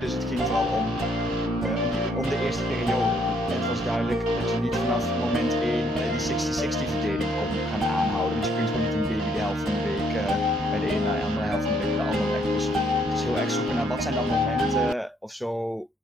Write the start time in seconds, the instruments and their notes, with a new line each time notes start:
Already playing: overdriven electric guitar F3 C4 D#4 A4
0.05 fingered electric bass C2, steel-string acoustic guitar C4 D#4 A4
0.37 fingered electric bass A#1, overdriven electric guitar A#2 D3 A#3 D4 F4, steel-string acoustic guitar F3 G4, tonewheel organ A#4 F5 G5 D6, clean electric guitar G5
0.53 overdriven electric guitar A#3 D4 F4
0.69 fingered electric bass A#1
0.98 fingered electric bass A#1, overdriven electric guitar A#2 D3 A#3 D4 F4, steel-string acoustic guitar F3 G4
1.02 clean electric guitar F5
1.30 fingered electric bass A#1, overdriven electric guitar D3 A#3 D4 F4
1.45 muted overdriven electric guitar stroke
1.61 fingered electric bass A#1, steel-string acoustic guitar F3 A#3 D4 G4, clean electric guitar D5
1.76 overdriven electric guitar A#3 D4 F4
1.92 fingered electric bass A#1, overdriven electric guitar D3 A#3 D4 F4, steel-string acoustic guitar F3 G4
2.08 muted overdriven electric guitar stroke
2.13 clean electric guitar C5
2.23 fingered electric bass A#1, overdriven electric guitar A#2 D3 A#3 D4 F4, steel-string acoustic guitar F3 G4
2.28 clean electric guitar C5
2.55 fingered electric bass A#1, overdriven electric guitar D3 A#3 D4 F4, steel-string acoustic guitar F3 G4
2.70 overdriven electric guitar A#3 D4 F4
2.86 fingered electric bass A#1, overdriven electric guitar A#2 D3 A#3 D4 F4, steel-string acoustic guitar F3 G4, clean electric guitar G5
3.01 overdriven electric guitar A#3 D4 F4
3.17 fingered electric bass A#1
3.48 fingered electric bass F2, overdriven electric guitar A#2 D3 A#3 D4 F4, steel-string acoustic guitar F3 G4, clean electric guitar F5
3.79 fingered electric bass A#1, overdriven electric guitar D3 A#3 D4 F4
3.96 muted overdriven electric guitar stroke
4.10 fingered electric bass A#1, steel-string acoustic guitar F3 A#3 D4 G4, clean electric guitar A#4
4.26 overdriven electric guitar A#3 D4 F4
4.40 fingered electric bass A#1, overdriven electric guitar D3 A#3 D4 F4, steel-string acoustic guitar F3 G4
4.57 muted overdriven electric guitar stroke
4.71 fingered electric bass A#1, overdriven electric guitar A#2 D3 A#3 D4 F4, steel-string acoustic guitar F3 G4, clean electric guitar D5
5.02 fingered electric bass F2, overdriven electric guitar D3 A#3 D4 F4, steel-string acoustic guitar G4
5.07 steel-string acoustic guitar F3
5.18 overdriven electric guitar A#3 D4 F4
5.27 clean electric guitar D5
5.33 fingered electric bass D#2, overdriven electric guitar D#3 A#3 D#4 F4, steel-string acoustic guitar F3 A#4, tonewheel organ D#4 A#5, clean electric guitar D#5
5.50 overdriven electric guitar A#3 D#4 F4
5.64 fingered electric bass D#2
5.95 fingered electric bass D#2, overdriven electric guitar D#3 A#3 D#4 F4, steel-string acoustic guitar F3 A#4, clean electric guitar F5
6.25 fingered electric bass D#2, overdriven electric guitar D#3 A#3 D#4 F4
6.44 muted overdriven electric guitar stroke
6.57 fingered electric bass D#2, steel-string acoustic guitar F3 A#3 D#4, clean electric guitar D#5
6.61 steel-string acoustic guitar A#4
6.74 overdriven electric guitar A#3 D#4 F4
6.87 fingered electric bass D#2, overdriven electric guitar D#3 A#3 D#4, steel-string acoustic guitar A#4
6.91 overdriven electric guitar F4
7.07 muted overdriven electric guitar stroke
7.19 fingered electric bass D#2, overdriven electric guitar D#3 A#3 D#4, steel-string acoustic guitar F3 A#4, clean electric guitar C5
7.23 overdriven electric guitar F4
7.50 fingered electric bass D#2, overdriven electric guitar D#3 A#3 D#4 F4, steel-string acoustic guitar A#4
7.65 overdriven electric guitar A#3 D#4 F4
7.81 fingered electric bass D#2, overdriven electric guitar D#3 A#3 D#4 F4, steel-string acoustic guitar F3 A#4, clean electric guitar G5
7.96 overdriven electric guitar A#3 D#4 F4
8.12 fingered electric bass D#2
8.42 fingered electric bass A#2, overdriven electric guitar D#3 A#3 D#4 F4, steel-string acoustic guitar F3 A#4, clean electric guitar F5
8.73 fingered electric bass D#2, overdriven electric guitar D#3 A#3 D#4 F4, clean electric guitar D#5
8.88 muted overdriven electric guitar stroke
9.04 fingered electric bass D#2, steel-string acoustic guitar F3 A#3 D#4 A#4
9.19 overdriven electric guitar A#3 D#4 F4
9.35 fingered electric bass D#2, overdriven electric guitar D#3 A#3 D#4 F4, steel-string acoustic guitar A#4
9.51 muted overdriven electric guitar stroke
9.66 fingered electric bass D#2, overdriven electric guitar D#3 A#3 D#4 F4, steel-string acoustic guitar F3 A#4
9.97 fingered electric bass D#2, overdriven electric guitar D#3 A#3 D#4 F4, steel-string acoustic guitar A#4
10.12 overdriven electric guitar A#3 D#4 F4
10.27 fingered electric bass D#2, overdriven electric guitar D#3 G#3 C4 G#4, steel-string acoustic guitar D#4, tonewheel organ G#4 C6, clean electric guitar G5
10.43 overdriven electric guitar G#3 C4 G#4
10.59 fingered electric bass D#2
10.88 fingered electric bass D#2, overdriven electric guitar D#3 G#3 C4 G#4, steel-string acoustic guitar D#4, clean electric guitar F5
11.19 fingered electric bass D#2, overdriven electric guitar D#3 G#3 C4 G#4
11.36 muted overdriven electric guitar stroke
11.52 fingered electric bass D#2, steel-string acoustic guitar G#3 C4 D#4 G#4, clean electric guitar D5
11.66 overdriven electric guitar G#3 C4 G#4
11.80 fingered electric bass D#2, overdriven electric guitar D#3 G#3 C4 G#4, steel-string acoustic guitar D#4
11.98 muted overdriven electric guitar stroke
12.11 fingered electric bass D#2, overdriven electric guitar D#3 G#3 C4 G#4, steel-string acoustic guitar D#4, clean electric guitar C5
12.44 fingered electric bass D#2, overdriven electric guitar D#3 G#3 C4 G#4, steel-string acoustic guitar D#4
12.59 overdriven electric guitar G#3 C4 G#4
12.74 fingered electric bass D#2, overdriven electric guitar D#3 G#3 C4 G#4, steel-string acoustic guitar D#4, clean electric guitar G5
12.89 overdriven electric guitar G#3 C4 G#4
13.06 fingered electric bass D#2
13.35 fingered electric bass A#2, overdriven electric guitar D#3 G#3 C4 G#4, steel-string acoustic guitar D#4, clean electric guitar F5
13.66 fingered electric bass D#2, overdriven electric guitar D#3 G#3 C4 G#4
13.83 muted overdriven electric guitar stroke
13.97 fingered electric bass D#2, steel-string acoustic guitar G#3 C4 D#4 G#4, clean electric guitar D#5
14.12 overdriven electric guitar G#3 C4 G#4
14.28 fingered electric bass D#2, overdriven electric guitar D#3 G#3 C4 G#4, steel-string acoustic guitar D#4, clean electric guitar G5
14.44 muted overdriven electric guitar stroke
14.58 fingered electric bass D#2, overdriven electric guitar D#3 G#3 C4 G#4, steel-string acoustic guitar D#4, clean electric guitar G#5
14.89 overdriven electric guitar D#3, steel-string acoustic guitar G#4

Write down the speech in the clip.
Dus het ging vooral om, uh, om, die, om de eerste periode. De, het was duidelijk dat je niet vanaf moment 1 uh, die 60-60 verdeling kon gaan aanhouden. Want je kunt gewoon niet een baby de helft van de week bij de ene naar de andere helft van de week bij de ander leggen. Dus het was heel erg zoeken naar wat zijn dan momenten of zo